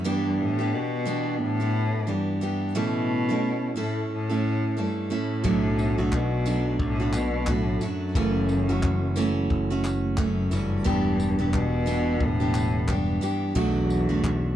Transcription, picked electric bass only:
5.45 5.95 B1 loud
5.99 6.11 B1 medium
6.12 6.76 B1 medium
6.79 7.77 B1 medium
8.15 8.65 F#1 loud
8.69 8.81 F#1 medium
8.83 9.46 F#1 loud
9.50 10.48 F#1 loud
10.52 10.83 F#1 medium
10.86 11.36 E1 loud
11.40 11.52 E1 medium
11.54 12.17 E1 loud
12.20 13.18 E1 loud
13.56 14.06 B1 loud
14.10 14.22 B1 medium
14.24 14.56 B1 medium

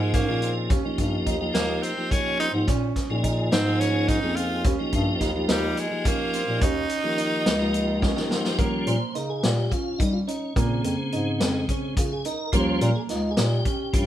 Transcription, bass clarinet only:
0.00 0.24 G#2 medium
0.29 0.67 A#2 medium
0.70 0.83 D#2 medium
0.98 1.28 G2 medium
1.27 1.52 D#2 medium
1.54 1.81 D#2 medium
2.53 2.66 G#2 medium
2.68 2.94 A#2 medium
3.10 3.49 A#2 medium
3.52 4.18 G#2 medium
4.22 4.61 F2 medium
4.65 4.78 D#2 medium
4.93 5.22 G2 loud
5.21 5.47 D#2 medium
5.49 5.75 D#2 medium
6.47 6.61 A#2 medium
6.62 6.88 D#2 medium
7.04 7.43 D#3 medium
7.46 8.13 C#2 medium
8.16 8.55 D#3 medium
8.59 8.85 D#3 medium
8.87 9.00 A#2 medium
9.15 9.41 C#3 medium
9.44 9.69 A#2 loud
10.00 10.26 G3 medium
10.56 10.82 A#2 medium
10.84 10.97 F2 medium
11.12 11.38 G#2 medium
11.41 11.67 F2 loud
11.97 12.23 C#3 medium
12.53 12.79 D#2 medium
12.81 12.94 A#2 loud
13.10 13.35 C#2 medium
13.37 13.63 A#2 loud
13.94 14.06 G2 medium

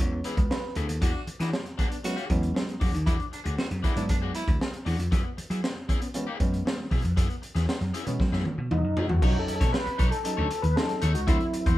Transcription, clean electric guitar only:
0.12 muted clean electric guitar stroke soft
0.25 0.43 B3 medium
0.25 0.38 E4 medium
0.25 0.37 G#4 medium
0.38 muted clean electric guitar stroke soft
0.50 muted clean electric guitar stroke soft
0.76 0.90 B3 medium
0.76 0.89 E4 medium
0.76 0.88 G#4 medium
0.89 muted clean electric guitar stroke medium
1.01 1.19 D4 medium
1.01 1.14 F#4 medium
1.01 1.13 G#4 medium
1.14 muted clean electric guitar stroke medium
1.27 muted clean electric guitar stroke soft
1.40 1.51 D4 medium
1.40 1.52 F#4 medium
1.40 1.52 G#4 medium
1.53 muted clean electric guitar stroke soft
1.65 muted clean electric guitar stroke soft
1.78 1.96 D4 medium
1.78 1.90 F#4 medium
1.78 1.89 G#4 loud
1.90 muted clean electric guitar stroke medium
2.04 muted clean electric guitar stroke soft
2.16 2.28 D4 medium
2.16 2.29 F#4 medium
2.16 2.29 G#4 medium
2.29 muted clean electric guitar stroke soft
2.42 muted clean electric guitar stroke soft
2.55 muted clean electric guitar stroke soft
2.80 2.95 D4 medium
2.80 2.93 F#4 medium
2.80 2.92 G#4 medium
2.93 muted clean electric guitar stroke soft
3.06 3.25 D4 medium
3.06 3.19 F#4 medium
3.06 3.18 G#4 loud
3.19 muted clean electric guitar stroke soft
3.32 muted clean electric guitar stroke soft
3.44 3.56 D4 soft
3.44 3.57 F#4 medium
3.44 3.57 G#4 medium
3.57 muted clean electric guitar stroke medium
3.70 muted clean electric guitar stroke soft
3.83 4.01 D4 medium
3.83 3.95 F#4 loud
3.83 3.94 G#4 loud
3.96 muted clean electric guitar stroke soft
4.09 muted clean electric guitar stroke soft
4.22 4.33 D4 medium
4.22 4.34 F#4 medium
4.22 4.34 G#4 medium
4.35 muted clean electric guitar stroke soft
4.48 muted clean electric guitar stroke soft
4.60 muted clean electric guitar stroke soft
4.85 5.00 D4 medium
4.85 4.99 F#4 medium
4.85 4.97 G#4 medium
4.99 muted clean electric guitar stroke soft
5.11 5.30 B3 medium
5.11 5.24 E4 medium
5.11 5.23 G#4 medium
5.25 muted clean electric guitar stroke soft
5.37 muted clean electric guitar stroke soft
5.50 5.62 B3 soft
5.50 5.62 E4 medium
5.50 5.63 G#4 medium
5.63 muted clean electric guitar stroke soft
5.76 muted clean electric guitar stroke soft
5.89 6.07 B3 medium
5.89 6.01 E4 medium
5.89 6.01 G#4 medium
6.02 muted clean electric guitar stroke soft
6.14 muted clean electric guitar stroke soft
6.27 6.39 B3 medium
6.27 6.39 E4 medium
6.27 6.40 G#4 medium
6.40 muted clean electric guitar stroke soft
6.53 muted clean electric guitar stroke soft
6.66 muted clean electric guitar stroke soft
6.91 7.05 B3 medium
6.91 7.03 E4 medium
6.91 7.02 G#4 medium
7.03 muted clean electric guitar stroke soft
7.16 7.35 B3 medium
7.16 7.29 E4 medium
7.16 7.28 G#4 medium
7.29 muted clean electric guitar stroke soft
7.42 muted clean electric guitar stroke soft
7.55 7.66 B3 medium
7.55 7.67 E4 medium
7.55 7.67 G#4 medium
7.68 muted clean electric guitar stroke soft
7.80 muted clean electric guitar stroke soft
7.94 8.12 B3 medium
7.94 8.06 E4 medium
7.94 8.05 G#4 medium
8.06 muted clean electric guitar stroke medium
8.19 muted clean electric guitar stroke medium
8.32 8.44 B3 medium
8.32 8.45 E4 medium
8.32 8.45 G#4 medium
8.45 muted clean electric guitar stroke soft
8.58 muted clean electric guitar stroke medium
8.71 muted clean electric guitar stroke soft
8.97 9.11 B3 medium
8.97 9.10 E4 medium
8.97 9.09 G#4 medium
9.10 muted clean electric guitar stroke medium
9.22 9.40 D#4 medium
9.22 9.35 A4 medium
9.22 9.34 C#5 loud
9.35 muted clean electric guitar stroke medium
9.48 muted clean electric guitar stroke soft
9.60 9.72 D#4 soft
9.60 9.72 A4 medium
9.60 9.72 C#5 medium
9.73 muted clean electric guitar stroke soft
9.85 muted clean electric guitar stroke soft
9.98 10.17 D#4 medium
9.98 10.11 A4 loud
9.98 10.10 C#5 loud
10.12 muted clean electric guitar stroke medium
10.24 muted clean electric guitar stroke soft
10.37 10.48 D#4 medium
10.37 10.49 A4 medium
10.37 10.49 C#5 medium
10.50 muted clean electric guitar stroke soft
10.63 muted clean electric guitar stroke medium
10.88 muted clean electric guitar stroke medium
11.02 11.20 D#4 loud
11.02 11.14 A4 medium
11.02 11.13 C#5 loud
11.14 muted clean electric guitar stroke soft
11.27 11.45 E4 medium
11.27 11.39 F#4 medium
11.27 11.39 C5 loud
11.40 muted clean electric guitar stroke medium
11.53 muted clean electric guitar stroke soft
11.66 11.78 E4 medium
11.66 11.78 F#4 medium
11.66 11.78 C5 medium

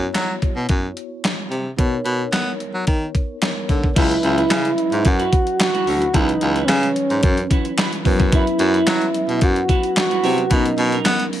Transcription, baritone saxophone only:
0.15 0.34 F#3 medium
0.56 0.65 B2 medium
0.69 0.89 F#2 medium
1.51 1.70 C3 medium
1.78 1.98 B2 medium
2.05 2.25 B2 medium
2.33 2.52 B3 medium
2.74 2.83 F#3 medium
2.88 3.07 D#3 loud
3.69 3.88 D3 medium
3.96 4.16 C#2 loud
4.24 4.43 C#2 loud
4.51 4.70 C#3 loud
4.92 5.02 G#2 medium
5.05 5.25 F#2 loud
5.87 6.06 D2 medium
6.14 6.34 C#2 loud
6.42 6.61 C#2 loud
6.69 6.88 C#3 loud
7.11 7.20 G#2 medium
7.23 7.43 F#2 loud
8.05 8.44 F#2 loud
8.60 8.79 F#2 loud
8.87 9.06 F#3 loud
9.29 9.38 B2 medium
9.42 9.61 F#2 loud
10.24 10.43 C3 medium
10.51 10.70 B2 loud
10.78 10.97 B2 loud
11.06 11.25 B3 medium

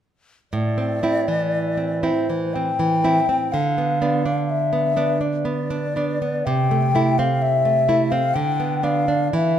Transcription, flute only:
0.52 2.05 D5 medium
2.03 2.55 C5 soft
2.54 3.54 G5 medium
3.52 4.51 F5 medium
4.50 5.21 E5 medium
5.45 6.47 D5 medium
6.45 7.20 G5 medium
7.18 7.43 F5 medium
7.42 8.13 E5 medium
8.11 8.36 F5 medium
8.34 8.85 G5 medium
8.84 9.33 F5 medium
9.33 9.59 E5 medium

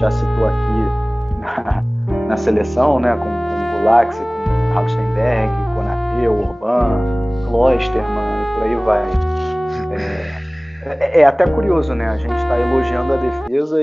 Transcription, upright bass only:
0.00 1.26 A#1 medium
1.31 1.68 F2 soft
1.70 2.07 A#2 medium
2.09 4.42 D#2 medium
4.46 6.39 A#1 medium
6.44 muted upright bass stroke soft
6.81 9.10 G#1 medium
9.14 11.42 D#2 medium
11.46 13.48 C#2 medium

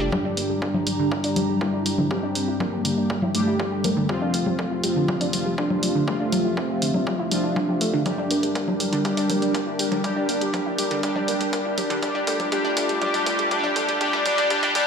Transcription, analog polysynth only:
0.12 1.58 G3 medium
0.12 1.58 D4 medium
0.12 1.58 G4 loud
1.61 2.08 G3 medium
1.61 2.08 D4 medium
1.61 2.08 G4 medium
2.11 3.32 G3 medium
2.11 3.32 D4 medium
2.11 3.32 G4 medium
3.35 4.06 G3 medium
3.35 4.06 D4 medium
3.35 4.06 G4 medium
4.09 5.55 F3 medium
4.09 5.55 C4 medium
4.09 5.55 F4 loud
5.58 6.05 F3 medium
5.58 6.05 C4 medium
5.58 6.05 F4 medium
6.08 7.29 F3 medium
6.08 7.29 C4 medium
6.08 7.29 F4 medium
7.32 8.03 F3 medium
7.32 8.03 C4 medium
7.32 8.03 F4 medium
8.06 9.03 G3 medium
8.06 9.03 D4 medium
8.06 9.03 G4 medium
9.05 10.02 G3 medium
9.05 10.02 D4 medium
9.05 10.02 G4 loud
10.04 11.01 G3 medium
10.04 11.01 D4 medium
10.04 11.01 G4 loud
11.03 12.00 G3 medium
11.03 12.00 D4 medium
11.03 12.00 G4 loud
12.02 12.50 G3 medium
12.02 12.50 D4 medium
12.02 12.50 G4 loud
12.52 13.00 G3 medium
12.52 13.00 D4 medium
12.52 13.00 G4 loud
13.02 13.49 G3 loud
13.02 13.49 D4 medium
13.02 13.49 G4 loud
13.51 13.99 G3 medium
13.51 13.99 D4 medium
13.51 13.99 G4 loud
14.01 14.24 G3 medium
14.01 14.24 D4 medium
14.01 14.24 G4 loud
14.26 14.48 G3 medium
14.26 14.48 D4 medium
14.26 14.48 G4 loud
14.50 14.73 G3 loud
14.50 14.73 D4 medium
14.50 14.73 G4 loud
14.75 14.87 G3 loud
14.75 14.87 D4 medium
14.75 14.87 G4 loud

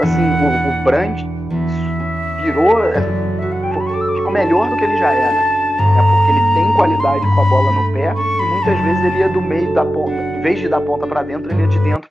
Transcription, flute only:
0.03 1.23 F#5 loud
1.50 2.97 E5 medium
2.95 3.40 D5 medium
3.39 3.53 E5 medium
3.52 3.65 F#5 medium
3.63 3.73 G5 medium
3.71 3.82 A5 medium
3.80 3.88 B5 medium
3.86 3.95 C#6 medium
3.94 4.03 D6 medium
4.01 4.10 E6 medium
4.08 4.18 D6 medium
4.16 4.28 C#6 medium
4.26 4.36 B5 medium
4.37 5.81 A5 loud
5.79 7.01 A#5 loud
7.00 7.24 C6 loud
7.22 7.86 B5 loud
8.15 8.41 C#6 loud
8.39 8.64 B5 loud
8.63 9.79 A5 loud
10.07 10.51 F#5 medium
11.51 11.96 B4 loud

